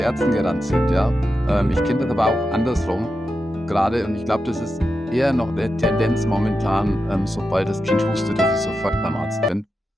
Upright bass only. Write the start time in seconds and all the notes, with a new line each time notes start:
Already playing: D2
0.70 B1
1.73 E2
2.75 E2
4.81 E2
5.84 A1
6.86 A1
8.93 A2